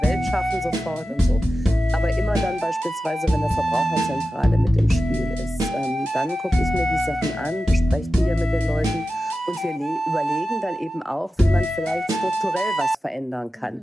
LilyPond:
<<
  \new Staff \with { instrumentName = "Flute" } { \time 7/8 \key e \dorian \tempo 4 = 129 fis''4. e''4. r8 | e''4. g''8 a''8 b''8 g''8 | a''2. r8 | e''4. g''4 a''8 g''8 |
fis''4. e''4. r8 | e''4. g''8 a''8 b''8 g''8 | a''2. r8 | e''4 fis''8 a''4 b''8 a''8 | }
  \new Staff \with { instrumentName = "Upright bass" } { \clef bass \time 7/8 \key e \dorian e,,8 b,,2 e,,8 e,,8 | a,,2 r4. | a,,8 e,2 a,,8 a,,8 | e,,2 r4. |
e,,8 b,,2 e,,8 e,8 | a,,2 r4. | r2. r8 | fis,,8 r2. | }
  \new DrumStaff \with { instrumentName = "Drums" } \drummode { \time 7/8 <hh bd>8 hh8 <hh sn>8 <hh sn>8 hh8 <hh bd sn>8 <hh bd>8 | <hh bd>8 hh8 hh8 <hh sn>8 hh8 hh8 hh8 | <hh bd>8 hh8 <hh sn>8 <hh sn>8 hh8 <bd tommh>8 bd16 bd16 | <hh bd>8 hh8 hh8 <hh sn>8 hh8 hh8 hh8 |
<hh bd>8 hh8 hh8 <hh sn>8 hh8 <hh bd>8 <hh bd>8 | <hh bd>8 hh8 hh8 <hh sn>8 hh8 hh8 <hh sn>8 | r4. r4 r4 | <hh bd>8 hh8 <hh sn>8 <hh sn>8 hh8 hh8 hh8 | }
>>